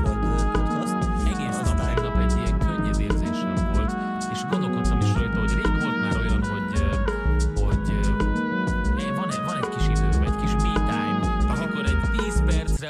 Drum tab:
SH |x-xxx-xxx-xxx-xx|x-xxx-xxx-xxx-xx|x-xxx-xxx-xxx-xx|x-xxx-xxx-xxx-xx|
SD |---r--------r---|---r--------r---|---r--------r---|---r--------r---|
CG |-O-O--O---------|-O-O--O---------|-O-O--O---------|-O-O--O---------|
BD |o-----o---oo----|o-----o---------|o-----o---oo----|o-----o---------|

SH |x-xxx-xxx-xxx-xx|
SD |---r--------r---|
CG |-O-O--O---------|
BD |o-----o---oo----|